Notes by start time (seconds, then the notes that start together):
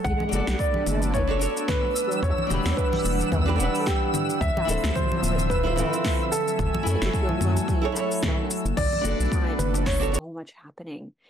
0.04 B1 A3 B3 D4 F#5 E6, kick, low conga, shaker
0.20 low conga
0.29 F#1 D4 F#4, high conga, shaker
0.33 A4 D5
0.47 B1, snare, shaker
0.59 D5, kick, shaker
0.74 low conga
0.86 F#1, high conga, low conga, shaker
1.02 low conga, shaker
1.14 C#5, kick, shaker
1.27 D4 F#4 A4 C#5
1.39 D4 F#4 A4 C#5, shaker
1.57 shaker
1.68 B4, kick, snare, low conga, shaker
1.95 E3 G3 D4 F#5, shaker
2.12 shaker
2.22 E2 C#5, kick, shaker
2.38 low conga
2.47 E1 D4 F#4, high conga, low conga
2.51 G4 B4, shaker
2.65 E2, snare, shaker
2.71 C#5
2.77 B4, kick, shaker
2.93 low conga
3.04 E1, high conga, shaker
3.20 low conga, shaker
3.32 E2, kick, low conga, shaker
3.46 D4 F#4 G4 B4
3.56 E1 D4 F#5
3.60 G4 B4, shaker
3.75 shaker
3.80 A4
3.86 G4, kick, snare, shaker
4.14 low conga, shaker
4.30 shaker
4.41 D2 D3 F3 C4 E5, kick, shaker
4.57 low conga
4.65 D1 E4 F4, high conga
4.69 A4 C5, shaker
4.84 D2, snare, shaker
4.95 C5, kick, low conga, shaker
5.12 low conga
5.23 D1, high conga, shaker
5.38 low conga, shaker
5.50 B4, kick, shaker
5.63 E4 F4 C5
5.76 C4 E4 F4 A4, low conga, shaker
5.93 shaker
6.05 kick, snare, shaker
6.32 F#3 A3 A4 G#5, shaker
6.48 shaker
6.59 F#1, kick, low conga, shaker
6.75 low conga
6.83 F#2 E4 G#5
6.87 A4 C#5, high conga, shaker
7.02 F#1, snare, shaker
7.14 kick, shaker
7.29 low conga
7.41 F#2, high conga, low conga, shaker
7.56 low conga, shaker
7.68 kick, shaker
7.82 E4 G#4 A4 C#5
7.92 E4 G#4, shaker
7.97 A4 C#5
8.11 shaker
8.23 kick, snare, low conga, shaker
8.51 shaker
8.65 F#1, high conga, shaker
8.77 B1 A3 B3 D4 D5, kick, crash, low conga, shaker
8.93 low conga
9.01 F#1 D4 F#4, high conga, shaker
9.05 A4 D5
9.20 B1, shaker
9.32 kick, shaker
9.59 F#1 B4, high conga, low conga, shaker
9.74 high bongo, shaker
9.86 C#5, kick, snare, shaker
10.00 D4 F#4 A4 C#5
10.12 D4 F#4 A4 C#5, shaker